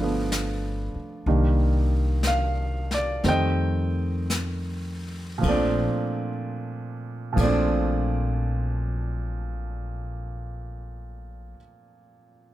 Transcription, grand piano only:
0.00 1.25 D3 soft
0.00 1.26 F3 soft
0.00 1.27 A3 soft
0.00 1.27 B3 soft
0.00 1.24 F4 medium
0.00 1.25 B4 medium
0.00 0.94 D5 medium
1.27 3.23 D#3 medium
1.27 3.23 G3 soft
1.27 3.25 A#3 soft
1.27 3.25 D4 medium
2.27 2.94 F5 medium
2.94 3.27 D5 medium
3.24 5.43 D#3 soft
3.24 5.43 G3 soft
3.24 5.43 A3 soft
3.24 5.44 C4 medium
3.28 5.42 D#5 medium
3.28 5.03 G5 medium
5.38 5.87 A#2 medium
5.38 5.89 F3 medium
5.45 5.91 A3 medium
5.45 5.92 C4 medium
5.45 5.89 D5 medium
5.51 5.94 D4 medium
7.33 11.55 A#2 medium
7.33 11.56 F3 medium
7.39 11.58 A3 medium
7.39 11.60 C4 medium
7.39 11.55 D5 medium
7.45 11.61 D4 medium

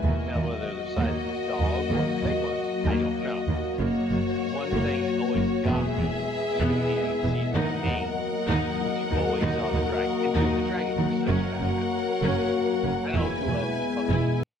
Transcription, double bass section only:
0.04 0.12 D#2 medium
0.36 0.44 D#2 soft
0.98 1.06 D#2 medium
1.61 1.69 D#2 soft
1.92 2.00 D#2 medium
2.23 2.31 D#2 soft
2.86 2.94 D#2 medium
3.48 3.56 D#2 soft
3.80 3.88 F#1 medium
4.11 4.19 F#1 medium
4.73 4.81 F#1 medium
5.36 5.44 F#1 soft
5.68 5.76 E1 medium
5.99 6.07 E1 medium
6.61 6.69 E1 medium
7.24 7.32 E1 medium
7.55 7.63 D#2 medium
7.86 7.94 D#2 medium
8.49 8.57 D#2 medium
9.11 9.19 D#2 medium
9.43 9.51 D#2 medium
9.73 9.81 D#2 medium
10.36 10.44 D#2 medium
10.99 11.07 D#2 medium
11.30 11.38 F#1 medium
11.61 11.69 F#1 medium
12.22 12.30 F#1 medium
12.85 12.93 F#1 soft
13.16 13.24 E1 medium
13.47 13.55 E1 medium
14.09 14.17 E1 medium

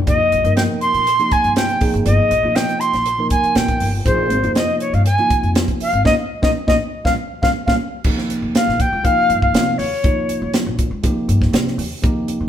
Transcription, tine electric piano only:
0.06 0.37 C3 medium
0.06 0.37 F3 medium
0.06 0.37 A#3 medium
0.06 0.38 D#4 medium
0.06 0.38 G4 medium
0.44 1.05 C3 medium
0.44 1.05 F3 medium
0.44 1.05 A#3 medium
0.44 1.05 D#4 medium
0.44 1.05 A#4 medium
1.19 1.79 C3 medium
1.19 1.80 F3 medium
1.19 1.80 A#3 medium
1.19 1.80 D#4 medium
1.19 1.82 G4 medium
1.81 2.31 C3 medium
1.81 2.32 F3 medium
1.81 2.32 A#3 medium
1.81 2.32 D#4 medium
1.81 2.32 G#4 medium
2.44 3.04 C3 medium
2.44 3.04 F3 medium
2.44 3.04 A#3 medium
2.44 3.05 D#4 medium
2.44 3.05 F4 medium
3.18 3.89 C3 medium
3.18 3.89 F3 medium
3.18 3.89 A#3 medium
3.18 3.89 D#4 medium
3.18 3.90 A#4 medium
4.06 4.36 C3 medium
4.06 4.36 F3 medium
4.06 4.36 A#3 medium
4.06 4.36 D#4 medium
4.06 4.37 G#4 medium
4.43 5.03 C3 medium
4.43 5.04 F3 medium
4.43 5.04 A#3 medium
4.43 5.04 D#4 medium
4.43 5.04 F4 medium
5.18 5.88 C3 medium
5.18 5.89 F3 medium
5.18 5.89 A#3 medium
5.18 5.89 D#4 medium
5.18 5.89 F4 medium
6.05 6.13 A#3 medium
6.05 6.13 C#4 medium
6.05 6.13 D#4 medium
6.43 6.50 A#3 medium
6.43 6.51 C#4 medium
6.43 6.51 D#4 medium
6.67 6.75 A#3 medium
6.67 6.75 C#4 medium
6.67 6.75 D#4 medium
7.06 7.14 G3 medium
7.06 7.13 A#3 medium
7.06 7.14 C#4 medium
7.44 7.51 G3 medium
7.44 7.51 A#3 medium
7.44 7.51 C#4 medium
7.69 7.76 G3 medium
7.69 7.76 A#3 medium
7.69 7.76 C#4 medium
8.05 8.86 C3 medium
8.05 8.86 F3 medium
8.05 8.86 A#3 medium
8.05 8.86 D#4 medium
8.05 8.87 G4 medium
9.03 9.85 C3 medium
9.03 9.85 F3 medium
9.03 9.85 A#3 medium
9.03 9.85 D#4 medium
9.03 9.85 F4 medium
10.03 10.85 C3 medium
10.03 10.85 F3 medium
10.03 10.85 A#3 medium
10.03 10.85 D#4 medium
10.03 10.85 F4 medium
11.03 11.84 C3 medium
11.03 11.85 F3 medium
11.03 11.85 A#3 medium
11.03 11.85 D#4 medium
11.03 11.85 G4 medium
12.02 12.48 C3 medium
12.02 12.48 F3 medium
12.02 12.48 A#3 medium
12.02 12.48 D#4 medium
12.02 12.48 G4 medium

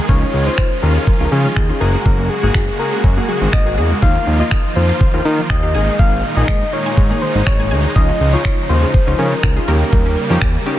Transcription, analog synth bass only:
0.09 0.24 C#2 loud
0.34 0.49 C#2 medium
0.83 0.98 D#2 medium
1.20 1.28 C#2 medium
1.32 1.47 C#3 loud
1.57 1.72 D#2 medium
1.81 1.97 F#1 loud
2.06 2.29 F#1 loud
2.43 2.51 G#1 medium
2.55 2.70 F#1 medium
3.04 3.19 F#2 loud
3.41 3.49 G#1 loud
3.53 3.79 G#1 medium
3.78 3.93 E2 medium
4.02 4.18 D#2 loud
4.27 4.42 D#2 medium
4.76 4.92 F2 medium
5.14 5.21 D#2 loud
5.25 5.41 D#3 loud
5.50 5.76 D#2 medium
5.75 5.90 G#1 medium
5.99 6.23 G#1 loud
6.37 6.44 A#1 medium
6.48 6.64 G#1 medium
6.97 7.13 G#2 loud
7.35 7.42 G#1 medium
7.47 7.73 G#1 medium
7.71 7.87 D2 medium
7.96 8.11 C#2 loud
8.20 8.36 C#2 loud
8.70 8.85 D#2 medium
9.07 9.15 C#2 loud
9.19 9.34 C#3 loud
9.43 9.59 C#2 medium
9.68 9.83 D#2 loud
9.93 10.16 D#2 loud
10.30 10.38 F2 medium
10.42 10.57 D#2 medium

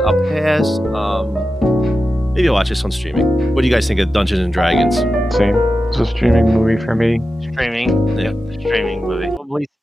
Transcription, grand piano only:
0.10 1.35 B4 medium
0.59 1.60 A3 soft
0.59 1.60 C#4 soft
0.59 1.62 E4 soft
0.59 1.62 G#4 soft
0.85 1.34 A4 soft
1.10 1.51 C#5 soft
1.35 1.76 D#5 soft
1.61 3.17 A3 soft
1.61 3.17 C#4 soft
1.61 3.16 D#4 soft
1.61 3.17 F#4 soft
3.14 4.70 A#3 soft
3.14 4.71 C4 soft
3.14 4.72 D#4 soft
3.19 4.71 F4 soft
4.57 4.70 F#5 medium
4.71 6.27 G#3 soft
4.71 6.27 B3 soft
4.71 6.27 D4 soft
4.71 6.28 F4 soft
4.77 5.00 F5 medium
4.97 5.23 D#5 medium
5.13 5.31 D5 medium
5.34 5.47 B4 medium
5.54 5.84 A#4 medium
6.22 7.81 F#3 soft
6.22 7.83 A#3 soft
6.30 7.85 C#4 soft
6.30 7.87 F4 soft
7.85 9.37 F#3 soft
7.85 9.37 A#3 soft
7.85 9.37 C4 soft
7.85 9.37 D#4 soft
8.65 9.02 A#4 soft
8.84 9.18 G#4 soft
9.03 9.27 F#4 soft
9.23 9.37 F4 soft

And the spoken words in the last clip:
I'll pass. Um, maybe I'll watch this on streaming. What do you guys think of Dungeons and Dragons? Same. It's a streaming movie for me. Streaming. Yeah. Yep, streaming movie. Probably,